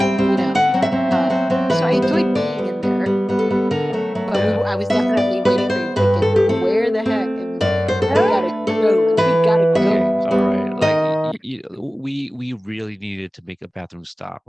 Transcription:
0.00 G3 C4 G5
0.18 G3 C4
0.37 G3 C4
0.55 D3 F#5
0.74 F#3 C4
0.82 E5
0.92 F#3 C4
1.11 F#3 C4
1.30 F#3 C4
1.50 F#3 C4
1.70 E3 B4
1.92 G3 B3
2.02 C5
2.13 G3 B3
2.35 D3 D5
2.58 G3 B3
2.83 G3 B3
3.06 G3 B3
3.29 G3 B3
3.39 A4
3.50 G3 B3
3.71 D3 A#4
3.93 F#3 A3
4.15 F#3 A3
4.34 G2 D5
4.90 G3 B3 E5
5.17 D5
5.45 G3 B3 B4
5.58 D5
5.70 C5
5.96 G2 B4
6.22 A4
6.36 G4
6.49 A3 C4 A4
7.05 A3 C4
7.61 F#2 D5
7.88 C5
8.02 A4
8.15 A3 D4 B4
8.67 A3 D4 A4
9.17 E3 B4
9.76 G3 B3 E5
10.31 G3 B3
10.81 D#3 D#5

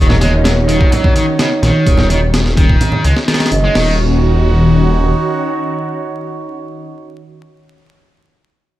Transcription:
Already playing: D#1 D#3 C#4 D#4
0.09 F#3, snare, low conga
0.21 G#3 D#4 F#4 C#5, snare, closed hi-hat, high conga
0.44 F#3, snare, closed hi-hat
0.68 D#3, closed hi-hat
0.81 kick
0.92 F#3, closed hi-hat, low conga
1.04 kick, low conga
1.15 D#3, closed hi-hat, high conga
1.39 C#3, snare, closed hi-hat
1.63 A#1 D#3, snare, closed hi-hat
1.87 D#1, kick, closed hi-hat
1.97 snare, low conga
2.09 D#3 D#4 F#4 C#5, closed hi-hat, high conga
2.34 snare, closed hi-hat
2.46 snare
2.57 D#3, kick, closed hi-hat
2.69 kick
2.81 closed hi-hat, low conga
2.92 high conga, low conga
3.05 C#2 G#3, closed hi-hat
3.17 snare
3.28 D#3, snare, closed hi-hat
3.34 snare, closed hi-hat
3.40 D#3, snare, closed hi-hat
3.46 snare, closed hi-hat
3.52 F#1 D#4 F#4 D#5, closed hi-hat
3.64 G#3
3.75 D#1 D#3 C#4 D#4 F#4 C#5, snare, crash

